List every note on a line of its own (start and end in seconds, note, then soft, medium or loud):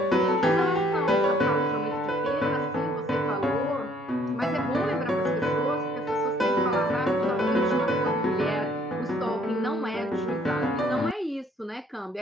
0.12 0.31 F#3 medium
0.12 0.27 B4 medium
0.28 0.43 A4 medium
0.43 1.06 E3 loud
0.43 0.59 G4 medium
0.59 0.75 F#4 medium
0.76 0.91 G4 medium
0.92 1.08 A4 medium
1.08 1.29 G3 loud
1.08 1.24 B4 medium
1.24 1.40 C#5 medium
1.40 2.39 D3 medium
1.40 1.89 B4 medium
1.91 2.08 A4 medium
2.09 2.25 B4 medium
2.26 2.42 C#5 medium
2.41 2.63 D3 medium
2.41 2.63 B4 medium
2.74 2.96 E3 medium
2.74 2.95 A4 medium
3.09 3.30 D3 medium
3.09 3.30 B4 medium
3.43 4.07 C#3 medium
3.43 4.39 C#5 medium
4.08 4.29 B2 medium
4.42 4.58 E3 medium
4.42 4.62 E5 medium
4.58 4.74 C#3 medium
4.75 4.91 D3 medium
4.75 4.95 D5 medium
4.92 5.08 E3 medium
5.09 5.24 F#3 medium
5.09 5.29 C#5 medium
5.25 5.41 E3 medium
5.42 6.37 D3 medium
5.42 6.05 B4 medium
6.07 6.27 A4 medium
6.40 6.56 G3 medium
6.40 6.60 B4 medium
6.57 6.73 F#3 medium
6.73 6.89 E3 medium
6.73 6.93 D5 medium
6.90 7.06 D3 medium
7.06 7.22 F#3 medium
7.06 7.27 C#5 medium
7.23 7.39 G3 medium
7.39 7.55 A3 medium
7.39 7.47 B4 medium
7.47 7.55 C#5 medium
7.55 7.72 F#3 medium
7.55 7.63 B4 medium
7.62 7.71 C#5 medium
7.70 7.89 E3 medium
7.70 7.79 B4 medium
7.79 7.88 C#5 medium
7.88 8.06 D3 medium
7.88 8.06 B4 medium
8.06 8.23 E3 medium
8.06 8.27 A4 medium
8.24 8.41 F#3 medium
8.40 8.90 D3 medium
8.40 10.07 D5 medium
8.91 9.08 E3 medium
9.09 9.26 F#3 medium
9.26 9.43 G3 medium
9.43 9.93 A3 medium
9.94 10.11 G3 medium
10.12 10.28 F#3 medium
10.28 10.45 E3 medium
10.45 10.61 D3 medium
10.63 10.79 C#3 medium
10.79 10.95 B2 medium
10.79 10.99 D5 medium
10.95 11.11 A2 medium